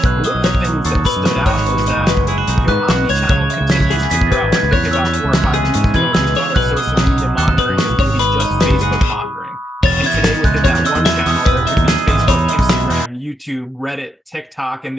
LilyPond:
<<
  \new Staff \with { instrumentName = "Glockenspiel" } { \time 4/4 \key e \major \tempo 4 = 147 fis'''8 dis'''8 dis'''4 cis'''8 b''8 cis'''4 | cis'''4 r4. fis'''4 gis'''8~ | gis'''8 r8 b'''4 b'''16. a'''32 gis'''8 gis'''8 fis'''8 | e'''2 r8 gis'''8 e'''4 |
fis'''8 dis'''8 dis'''4 fis'''8 dis'''8 cis'''4 | b''4 r2. | a'''8 gis'''4 fis'''8 gis'''8 e'''4 dis'''8 | e'''4 r8 dis'''8 b''4. r8 | }
  \new Staff \with { instrumentName = "Clean electric guitar" } { \time 4/4 \key e \major b'8 dis''8 cis''8 r4 b'4 cis''8 | b'8 dis''8 b'8 gis'4 b'4 cis''8 | cis''8 e''8 cis''8 gis'4 b'4 cis''8 | cis''8 e''8 cis''8 gis'4 b'4 cis''8 |
b'8 dis''8 cis''8 r4 b'4 cis''8 | b'8 dis''8 b'8 gis'4 r4. | cis''8 e''8 dis''4 cis''8 dis''8 e''4 | b'8 e''8 dis''4 cis''8 dis''8 e''4 | }
  \new Staff \with { instrumentName = "Clean electric guitar" } { \clef bass \time 4/4 \key e \major << { gis4 dis'4 a'4. <gis b dis' fis'>8~ | <gis b dis' fis'>8 dis'8 b8 e'16 fis'16 dis'8 b8 fis'8 r8 | r4 e'8 b8 gis'8 e'8 b8 r8 | r8 cis'8 gis8 gis'8 cis'8 gis8 gis'8 r8 |
r4 dis'4 a'4. r8 | r8 dis'8 gis16 b16 fis'8 r2 | r8 b16 cis'8. gis8 cis'8 gis8 b16 cis'16 gis8~ | gis8 dis'8 gis'8 gis8 dis'8 gis4 gis8 | } \\ { <b, e>4. fis4 b,8 a,8 gis,8~ | gis,4 gis4. dis4 gis,8 | cis4. e4. gis,8 e,8~ | e,4 e4. b,4 e,8 |
b,4. fis4 b,8 a,8 gis,8~ | gis,4 gis4 r2 | e,4. e4. e,4 | e,4. e4. b,4 | } >> }
  \new Staff \with { instrumentName = "Fingered electric bass" } { \clef bass \time 4/4 \key e \major b,,8 r16 b,,4~ b,,16 dis,8 r16 fis,16 r16 b,,16 gis,,8~ | gis,,8. fis,,4~ fis,,16 b,,8 gis,16 r16 b,,8 cis,8 | cis,8 r16 cis,4~ cis,16 e,8 r16 gis,,16 r16 cis,16 e,8~ | e,8. cis,4~ cis,16 gis,8 e16 r16 cis,8 r8 |
b,,8 r16 b,,4~ b,,16 dis,8 r16 fis,16 r16 b,,16 gis,,8~ | gis,,8. fis,,4~ fis,,16 r2 | e,,8 r16 gis,,8 r16 cis,8 e,8 r16 e,8. e,16 r16 | e,,8 r16 dis,8 r16 gis,,8 e,8 r16 b,,8. e,16 r16 | }
  \new DrumStaff \with { instrumentName = "Drums" } \drummode { \time 4/4 <hh bd>8 hh8 <hh sn>16 bd16 hh8 hh16 bd16 <hh bd>8 <hh sn>8 <hho bd>16 sn16 | hh16 sn16 hh8 <hh sn>16 bd16 hh8 hh16 bd16 <hh bd>8 <hh sn>8 hho8 | <hh bd>8 hh8 <hh sn>16 <bd sn>16 hh16 sn16 hh16 bd16 <hh bd>8 <hh sn>8 <hho bd>16 sn16 | hh16 sn16 hh8 <hh sn>16 bd16 hh16 sn16 hh16 bd16 <hh bd>8 <hh sn>16 sn16 hho8 |
<hh bd>8 hh8 <hh sn>16 bd16 hh8 hh16 bd16 <hh bd>8 <hh sn>8 <hho bd>8 | hh8 hh8 <hh sn>16 bd16 hh16 sn16 <cymc bd>4 r4 | <cymc bd>16 hh16 hh16 hh16 <hh sn>16 hh16 <hh bd>16 sn16 <hh bd>16 <hh sn>16 hh16 hh16 <hh sn>16 hh16 <hho sn>8 | <hh bd>16 hh16 hh16 <hh bd>16 <hh sn>16 hh16 <hh bd>16 sn16 <hh bd>16 hh16 hh16 <hh bd>16 <hh sn>16 hh16 hho8 | }
>>